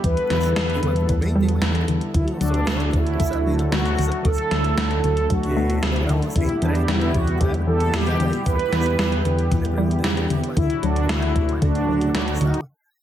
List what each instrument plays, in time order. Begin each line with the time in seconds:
Already playing: analog synth pad D3 G3 B3 E4
0.04 detuned saw bass E2, analog synth pad A4, analog polysynth B4, kick, closed hi-hat
0.17 closed hi-hat
0.30 detuned saw bass E2, synth arpeggio sound E3, snare, closed hi-hat
0.43 closed hi-hat
0.56 detuned saw bass E2, synth arpeggio sound G3, snare, closed hi-hat
0.70 closed hi-hat
0.83 detuned saw bass E2, synth arpeggio sound D3, closed hi-hat
0.96 closed hi-hat
1.09 detuned saw bass E2, synth arpeggio sound E3, kick, closed hi-hat
1.22 detuned saw bass E2, closed hi-hat
1.35 detuned saw bass E2, synth arpeggio sound G3
1.49 closed hi-hat
1.62 detuned saw bass E2, snare, closed hi-hat
1.75 closed hi-hat
1.88 detuned saw bass E2, synth arpeggio sound D3, closed hi-hat
2.01 closed hi-hat
2.14 detuned saw bass D2, synth arpeggio sound D3, analog synth pad F#3 A3 F#4 A4, analog polysynth E4, kick, closed hi-hat
2.28 closed hi-hat
2.41 detuned saw bass D2, synth arpeggio sound F#3, analog polysynth D4, closed hi-hat
2.54 closed hi-hat
2.67 detuned saw bass D2, synth arpeggio sound A3, snare, closed hi-hat
2.80 closed hi-hat
2.93 detuned saw bass D2, analog polysynth E4, kick, closed hi-hat
3.07 closed hi-hat
3.20 detuned saw bass D2, synth arpeggio sound D3, kick, closed hi-hat
3.32 detuned saw bass D2, closed hi-hat
3.46 detuned saw bass D2, synth arpeggio sound F#3
3.59 closed hi-hat
3.72 detuned saw bass D2, synth arpeggio sound A3, analog polysynth F#4, snare, closed hi-hat
3.85 closed hi-hat
3.98 detuned saw bass D2, synth arpeggio sound D3, closed hi-hat
4.12 closed hi-hat
4.25 detuned saw bass D2, analog synth pad E4, analog polysynth A4, kick, closed hi-hat
4.38 closed hi-hat
4.51 detuned saw bass D2, synth arpeggio sound F#3, snare, closed hi-hat
4.64 closed hi-hat
4.78 detuned saw bass D2, synth arpeggio sound A3, snare, closed hi-hat
4.91 closed hi-hat
5.04 detuned saw bass D2, synth arpeggio sound D3, analog polysynth A4, closed hi-hat
5.17 closed hi-hat
5.30 detuned saw bass D2, synth arpeggio sound F#3, analog polysynth F#4, kick, closed hi-hat
5.43 detuned saw bass D2, closed hi-hat
5.56 detuned saw bass D2, synth arpeggio sound A3
5.70 closed hi-hat
5.83 detuned saw bass D2, snare, closed hi-hat
5.96 closed hi-hat
6.09 detuned saw bass D2, synth arpeggio sound D3, closed hi-hat
6.22 closed hi-hat
6.36 detuned saw bass E2, synth arpeggio sound D3, analog synth pad G3 B3 G4, analog polysynth E4, kick, closed hi-hat
6.49 closed hi-hat
6.62 detuned saw bass E2, synth arpeggio sound E3, analog polysynth D4, closed hi-hat
6.75 closed hi-hat
6.88 detuned saw bass E2, synth arpeggio sound G3, analog polysynth E4, snare, closed hi-hat
7.01 closed hi-hat
7.14 detuned saw bass E2, analog polysynth F#4, kick, closed hi-hat
7.27 closed hi-hat
7.40 detuned saw bass E2, synth arpeggio sound D3, analog polysynth G4, kick, closed hi-hat
7.54 detuned saw bass E2, closed hi-hat
7.67 detuned saw bass E2, synth arpeggio sound E3, analog polysynth A4
7.80 closed hi-hat
7.93 detuned saw bass E2, synth arpeggio sound G3, analog polysynth G4, snare, closed hi-hat
8.07 closed hi-hat
8.20 detuned saw bass E2, synth arpeggio sound D3, closed hi-hat
8.33 closed hi-hat
8.46 detuned saw bass E2, analog polysynth B4, kick, closed hi-hat
8.59 closed hi-hat
8.72 detuned saw bass E2, synth arpeggio sound E3, snare, closed hi-hat
8.86 closed hi-hat
8.99 detuned saw bass E2, synth arpeggio sound G3, snare, closed hi-hat
9.12 closed hi-hat
9.25 detuned saw bass E2, synth arpeggio sound D3, closed hi-hat
9.39 closed hi-hat
9.51 detuned saw bass E2, synth arpeggio sound E3, kick, closed hi-hat
9.65 detuned saw bass E2, closed hi-hat
9.78 detuned saw bass E2, synth arpeggio sound G3
9.91 closed hi-hat
10.04 detuned saw bass E2, snare, closed hi-hat
10.17 closed hi-hat
10.30 detuned saw bass E2, synth arpeggio sound D3, closed hi-hat
10.44 closed hi-hat
10.56 detuned saw bass D2, analog synth pad A2 D3 F#3 D4 F#4, synth arpeggio sound D3, analog polysynth E4, kick, closed hi-hat
10.70 closed hi-hat
10.83 detuned saw bass D2, synth arpeggio sound F#3, analog polysynth D4, closed hi-hat
10.96 closed hi-hat
11.09 detuned saw bass D2, synth arpeggio sound A3, analog polysynth E4, snare, closed hi-hat
11.22 closed hi-hat
11.36 detuned saw bass D2, kick, closed hi-hat
11.49 closed hi-hat
11.62 detuned saw bass D2, synth arpeggio sound D3, analog polysynth D4, kick, closed hi-hat
11.75 detuned saw bass D2, closed hi-hat
11.88 detuned saw bass D2, synth arpeggio sound F#3
12.01 closed hi-hat
12.14 detuned saw bass D2, synth arpeggio sound A3, snare, closed hi-hat
12.28 closed hi-hat
12.41 detuned saw bass D2, synth arpeggio sound D3, analog polysynth D#4, closed hi-hat
12.54 closed hi-hat